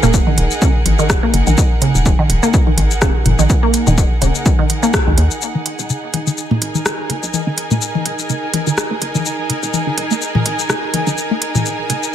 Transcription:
Already playing: D#4 G#4 A#4 F#5
0.03 D#1 A#3, mid tom, shaker
0.14 kick, shaker
0.27 D#3, high tom
0.38 D#1, closed hi-hat
0.51 shaker
0.62 C#3, kick, shaker
0.86 G#1, closed hi-hat, high tom
0.99 D#3, shaker
1.10 D#1, kick, cross-stick, shaker
1.23 A#3
1.34 F#1, closed hi-hat
1.47 A#1 D#3, high tom, shaker
1.58 kick, shaker
1.82 C#3, closed hi-hat
1.95 D#1, shaker
2.06 kick, high tom, shaker
2.19 D#3
2.30 D#1, closed hi-hat
2.43 A#3, shaker
2.54 kick, shaker
2.67 D#3, high tom
2.78 G#1, closed hi-hat
2.91 shaker
3.02 D#1 C#3, kick, cross-stick, shaker
3.26 F#1, closed hi-hat, mid tom, high tom
3.39 A#1 D#3, shaker
3.50 kick, shaker
3.63 A#3
3.74 closed hi-hat, shaker
3.87 D#1 D#3, mid tom, high tom, shaker
3.98 kick, shaker
4.22 D#1 C#3, closed hi-hat, shaker
4.35 shaker
4.46 kick, high tom, shaker
4.59 D#3
4.70 closed hi-hat
4.83 A#3, shaker
4.94 kick, cross-stick, shaker
5.07 C#2 D#3, high tom
5.18 D#2, closed hi-hat
5.31 shaker
5.42 D#4, shaker
5.51 G#4
5.55 D#3, high tom
5.66 closed hi-hat
5.79 D#1, shaker
5.90 C#3, shaker
6.14 D#1, closed hi-hat, high tom
6.27 D#3, shaker
6.38 shaker
6.44 G#5
6.51 A#3 A#4, mid tom
6.62 G#1, closed hi-hat
6.75 D#3, high tom, shaker
6.86 cross-stick, shaker
7.10 F#1 C#3, closed hi-hat
7.23 A#1, shaker
7.34 high tom, shaker
7.47 D#3
7.58 closed hi-hat
7.71 D#1 A#3, mid tom, shaker
7.82 shaker
7.95 D#3, high tom
8.06 D#1, closed hi-hat
8.19 shaker
8.30 C#3, shaker
8.54 G#1, closed hi-hat, high tom
8.67 D#3, shaker
8.78 cross-stick, shaker
8.91 A#3
9.02 F#1, closed hi-hat
9.15 A#1 D#3, high tom, shaker
9.26 shaker
9.50 C#3, closed hi-hat
9.63 D#1, shaker
9.74 high tom, shaker
9.87 D#3
9.98 D#1, closed hi-hat
10.11 A#3, shaker
10.22 shaker
10.35 D#3, mid tom, high tom
10.46 G#1, closed hi-hat
10.59 shaker
10.70 C#3, cross-stick, shaker
10.94 F#1, closed hi-hat, high tom
11.07 A#1 D#3, shaker
11.18 shaker
11.31 A#3
11.42 closed hi-hat
11.55 D#1 D#3, mid tom, high tom, shaker
11.66 shaker
11.90 D#1 C#3, closed hi-hat, shaker
12.03 shaker

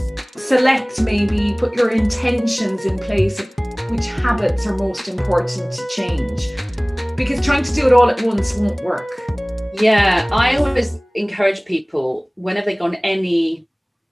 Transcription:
Already playing: B4
0.00 G#1
0.09 closed hi-hat
0.18 clap, closed hi-hat
0.23 closed hi-hat
0.29 closed hi-hat
0.33 closed hi-hat
0.38 G#4, closed hi-hat
0.49 closed hi-hat
0.58 A#4, clap, closed hi-hat
0.69 closed hi-hat
0.78 B4, closed hi-hat
0.98 D#2 F#4, kick, closed hi-hat
1.09 closed hi-hat
1.18 F2 G#4, closed hi-hat
1.29 D#2, kick, closed hi-hat
1.38 A#4, closed hi-hat
1.49 closed hi-hat
1.58 closed hi-hat
1.78 clap, closed hi-hat
1.85 closed hi-hat
1.92 closed hi-hat
1.98 D#2 B4, kick, closed hi-hat
2.05 closed hi-hat
2.12 closed hi-hat
2.18 closed hi-hat
2.29 closed hi-hat
2.38 C#5, closed hi-hat
2.58 B4, closed hi-hat
2.69 closed hi-hat
2.78 A#4, closed hi-hat
2.89 A#1, kick, closed hi-hat
2.98 C#5, closed hi-hat
3.09 closed hi-hat
3.18 closed hi-hat
3.38 clap, closed hi-hat
3.45 closed hi-hat
3.51 closed hi-hat
3.58 A#1 G#4, kick, closed hi-hat
3.65 closed hi-hat
3.71 closed hi-hat
3.78 A#2 A#4, clap, closed hi-hat
3.89 A#1, closed hi-hat
3.98 A#1 G#4, kick, closed hi-hat
4.18 B1 F#4, kick, closed hi-hat
4.29 closed hi-hat
4.38 B2 G#4, closed hi-hat
4.49 B1, kick, closed hi-hat
4.58 A#4, closed hi-hat
4.69 closed hi-hat
4.78 closed hi-hat
4.98 clap, closed hi-hat
5.05 closed hi-hat
5.11 closed hi-hat
5.18 B2 B4, kick, closed hi-hat
5.25 closed hi-hat
5.31 closed hi-hat
5.38 closed hi-hat
5.49 closed hi-hat
5.58 C#5, closed hi-hat
5.78 B4, closed hi-hat
5.89 closed hi-hat
5.98 A#4, closed hi-hat
6.09 B1, kick, closed hi-hat
6.18 B4, closed hi-hat
6.29 D#2, closed hi-hat
6.38 G#1, kick, closed hi-hat, open hi-hat
6.49 closed hi-hat
6.58 G#2, clap, closed hi-hat
6.64 closed hi-hat
6.69 G#1, closed hi-hat
6.74 closed hi-hat
6.78 D#2 G#4, kick, closed hi-hat
6.89 closed hi-hat
6.98 A#4, clap, closed hi-hat
7.09 closed hi-hat
7.18 G#1 B4, kick, closed hi-hat
7.38 D#2 F#4, kick, closed hi-hat
7.49 closed hi-hat
7.58 F2 G#4, closed hi-hat
7.69 D#2, kick, closed hi-hat
7.78 A#4, closed hi-hat
7.89 closed hi-hat
7.98 closed hi-hat
8.18 clap, closed hi-hat
8.25 closed hi-hat
8.31 closed hi-hat
8.38 D#2 B4, kick, closed hi-hat
8.45 closed hi-hat
8.51 closed hi-hat
8.58 closed hi-hat
8.69 closed hi-hat
8.78 C#5, closed hi-hat
8.98 B4, closed hi-hat
9.09 closed hi-hat
9.18 A#4, closed hi-hat
9.29 A#1, kick, closed hi-hat
9.38 C#5, closed hi-hat
9.49 closed hi-hat
9.58 closed hi-hat
9.78 clap, closed hi-hat
9.85 closed hi-hat
9.91 closed hi-hat
9.98 A#1 G#4, kick, closed hi-hat
10.05 closed hi-hat
10.11 closed hi-hat
10.18 A#2 A#4, clap, closed hi-hat
10.29 A#1, closed hi-hat
10.38 A#1 G#4, kick, closed hi-hat
10.58 D#2 F#4, kick, open hi-hat

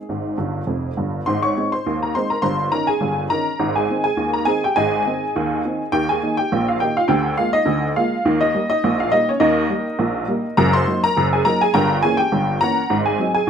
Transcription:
Already playing: G#4
0.09 G#1 G#2
0.38 G1 G2
0.67 F1 F2
0.97 G1 G2
1.26 G#1 G#2 C5 C6
1.43 C#5 C#6
1.57 G#3 C4 D#4
1.72 C5 C6
1.86 D#2 D#3
2.03 A#4 A#5
2.15 G#3 C4 D#4 C5 C6
2.30 A#4 A#5
2.42 G1 G2 C5 C6
2.72 D#3 C#4 D#4 A#4 A#5
2.87 G#4 G#5
3.01 G1 G2
3.30 D#3 C#4 D#4 A#4 A#5
3.59 G#1 G#2
3.76 G#4 G#5
3.90 D#3 C4 D#4
4.04 G#4 G#5
4.17 D#2 D#3
4.33 A#4 A#5
4.45 D#3 C4 D#4 G#4 G#5
4.64 G4 G5
4.76 G#1 G#2 G#4 D#5 G#5
5.07 D#3 C4 D#4
5.36 D#2 D#3
5.65 D#3 C4 D#4
5.92 D#2 D#3 G4 G5
6.09 G#4 G#5
6.23 D#3 A#3 D#4
6.37 G4 G5
6.52 A#1 A#2
6.68 F4 F5
6.80 D#3 A#3 D#4 G4 G5
6.97 F4 F5
7.08 D2 D3 G4 G5
7.38 G#3 A#3 F4 F5
7.53 D#4 D#5
7.65 D2 D3
7.96 G#3 A#3 F4 F5
8.25 D#2 D#3
8.41 D#4 D#5
8.55 G3 A#3
8.70 D#4 D#5
8.84 A#1 A#2
9.00 F4 F5
9.12 G3 A#3 D#4 D#5
9.29 C#4 C#5
9.40 D#2 D#3 D#4 A#4 D#5
9.70 G3 A#3
9.99 A#1 A#2
10.28 G3 A#3
10.57 F#1 F#2 A#4 A#5
10.73 C5 C6
10.88 F#3 A#3 D#4
11.04 A#4 A#5
11.17 F#1 F#2
11.33 G#4 G#5
11.45 F#3 A#3 D#4 A#4 A#5
11.61 G#4 G#5
11.74 G1 G2 A#4 G5 A#5
12.03 E3 A#3 C#4 G#4 G#5
12.17 G4 G5
12.32 G1 G2
12.61 E3 A#3 C#4 A#4 F#5 A#5
12.90 G#1 G#2
13.06 G#4 G#5
13.20 F#3 C4 D#4
13.35 G#4 G#5

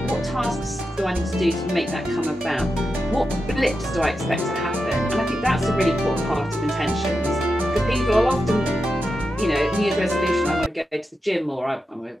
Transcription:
Already playing: E1
0.07 D3 G3 D4 E4, high bongo, high conga, maracas
0.26 G3 D4 E4, high bongo, high conga, maracas
0.43 D3 G3 D4 E4 G4, high bongo, high conga, maracas
0.62 A1, high bongo, high conga, maracas
0.79 G4, muted nylon-string guitar stroke, high bongo, high conga, maracas
0.97 C#5, high conga, maracas
1.15 D2 E3 G3 C#4 E4, high bongo, low bongo, high conga, maracas
1.33 G3 C#4 E4 A4, high bongo, high conga, maracas
1.51 D3 A3 C4 F4, high bongo, high conga, maracas
1.69 A3 C4 D4 F4, high bongo, high conga, maracas
1.87 D3 A3 C4 F4, high bongo, high conga, maracas
2.05 G1 F4, high bongo, high conga, maracas
2.23 muted nylon-string guitar stroke, high bongo, high conga, maracas
2.41 D5, high conga, maracas
2.58 E1 F3 A#3 D4 G4, high bongo, low bongo, high conga, maracas
2.76 F3 A#3 D4 G4 A#4, high bongo, high conga, maracas
2.94 D3 G3 D4 E4, high bongo, high conga, maracas
3.12 G3 D4 E4, high bongo, high conga, maracas
3.30 D3 G3 D4 E4 G4, high bongo, high conga, maracas
3.49 A1, high bongo, high conga, maracas
3.61 high bongo
3.66 G4, muted nylon-string guitar stroke, maracas
3.73 low bongo
3.84 C#5, low bongo, low conga, maracas
4.02 D2 E3 G3 C#4 E4, maracas
4.19 G3 C#4 E4 A4, low bongo, low conga, maracas
4.32 low bongo
4.37 D3 A3 C4 F4 A4, cowbell, high conga, maracas
4.56 A3 C4 F4, high conga, maracas
4.73 D3 A3 C4 F4 D5, cowbell, high conga, maracas
4.91 G1 D4 C5, low conga, maracas
5.09 D5, muted nylon-string guitar stroke, cowbell, high conga, maracas
5.27 F4, high conga, maracas
5.43 E1 F3 A#3 D4 G4, cowbell, high conga, maracas
5.61 F3 A#3 D4 G4 D5 E5, cowbell, high conga, maracas
5.79 D3 G3 D4 E4, cowbell, high conga, maracas
5.98 G3 D4 E4 G4 D5, high conga, maracas
6.16 D3 G3 D4 E4 A#4, cowbell, high conga, maracas
6.34 A1, high conga, maracas
6.51 A4, muted nylon-string guitar stroke, cowbell, high conga, maracas
6.69 E4, high conga, maracas
6.86 D2 E3 G3 C#4 E4 G4, cowbell, high conga, maracas
7.05 G3 C#4 D4 E4, cowbell, high conga, maracas
7.23 D3 A3 C4 F4 A4, cowbell, high conga, maracas
7.41 A3 C4 F4, high conga, maracas
7.59 D3 A3 C4 F4 D5, cowbell, high conga, maracas
7.76 G1 D4 C5, low conga, maracas
7.95 D5, muted nylon-string guitar stroke, cowbell, high conga, maracas
8.12 F4, high conga, maracas
8.30 E1 F3 A#3 D4 G4, cowbell, high conga, maracas
8.47 F3 A#3 D4 G4 A#4 D5, cowbell, high conga, maracas
8.65 D3 G3 D4 E4, cowbell, high conga, maracas
8.83 G3 D4 E4 G4 C5, maracas
9.02 D3 G3 D4 E4 A#4, cowbell, high conga, maracas
9.19 A1, high conga, maracas
9.37 C#5, muted nylon-string guitar stroke, cowbell, high conga, maracas
9.55 E4, high conga, maracas
9.72 D2 E3 G3 C#4 E4 G4, cowbell, high conga, maracas
9.90 G3 C#4 D4 E4, cowbell, high conga, maracas
10.09 D3 A3 C4 F4 C5, cowbell, high conga, maracas
10.27 A3 C4 F4, high conga, maracas
10.45 D3 A3 C4 F4 F5, cowbell, high conga, maracas
10.62 G1, low conga

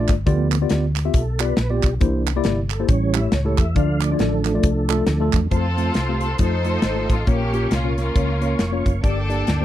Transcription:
Already playing: A3 D4 F4 D5
0.09 G1, kick, snare, clap, closed hi-hat
0.26 D2 D3 F3 A3 B3 F4 G4 D5, kick, closed hi-hat
0.52 clap, closed hi-hat
0.61 B3 F4 G4 D5
0.69 D2, snare, closed hi-hat
0.96 snare, clap, closed hi-hat
1.05 B3 F4 G4 E5
1.14 B1 A4, kick, closed hi-hat
1.40 B3 F4 G4 D5, clap, closed hi-hat
1.44 B4
1.57 A#1, snare, closed hi-hat
1.70 B3 F4 G4 D5
1.83 B1, kick, snare, clap, closed hi-hat
2.00 C2 C3 E3 A#3 D4 E4 G4 C5, kick, closed hi-hat
2.27 clap, closed hi-hat
2.36 A#3 E4 G4 D5
2.44 G1, snare, closed hi-hat
2.70 A4, clap, closed hi-hat
2.80 A#3 E4 G4 C5
2.88 A1 A2 E3 G3 C#4 C#5, kick, closed hi-hat
3.14 A3 E4 G4 C#5 E5, clap, closed hi-hat
3.32 C#2 C#5, snare, closed hi-hat
3.45 A3 E4 G4 A4
3.58 E2 E5, kick, clap, closed hi-hat
3.75 D2 D3 F3 A3 D4 F4 D5 F5, kick, closed hi-hat
4.01 D5, clap, closed hi-hat
4.11 A3 D4 F4 G#4 D5
4.19 A1 A4, snare, closed hi-hat
4.45 snare, clap, closed hi-hat
4.54 A3 D4 F4 D5
4.63 C2, kick, closed hi-hat
4.89 A3 D4 F4 A4, clap, closed hi-hat
5.06 D2, snare, closed hi-hat
5.20 A3 D4 F4 A4
5.33 E2, kick, snare, clap, closed hi-hat
5.51 F2 A3 C4 F4 A4 C5 F5 C6, kick, closed hi-hat
5.77 A3 C4 F4 C5, closed hi-hat
5.94 C2, snare, closed hi-hat
6.08 A3 C4 F4 G4
6.21 A4, closed hi-hat
6.38 F2 A3 D#4 F4 A4 C5 D#5, kick, closed hi-hat
6.65 A3 D#4 F4 C5, closed hi-hat
6.82 G#1, snare, closed hi-hat
6.95 A3 D#4 F4 C5
7.10 A1 F4, kick, closed hi-hat
7.27 A#1 A#2 A#3 C#4 F4 G4 C#5 C#6, kick, closed hi-hat
7.53 A#3 C#4 F4 G4, closed hi-hat
7.71 C2 F4, snare, closed hi-hat
7.84 A#3 C#4 F4 C#5
7.98 A#3 C#4 F4, snare, closed hi-hat
8.15 C#2 A#3 C#4 F4 C#5, kick, closed hi-hat
8.41 A#3 C#4 F4 C#5, closed hi-hat
8.59 F1, snare, closed hi-hat
8.72 A#3 C#4 F4 C#5
8.86 F#1, kick, closed hi-hat
9.03 G1 G2 A#3 D4 G4 A4 D5 G5 D6, kick, closed hi-hat
9.29 A#3 D4 G4 D5, closed hi-hat
9.47 D2, snare, closed hi-hat
9.60 A#3 D4 G4

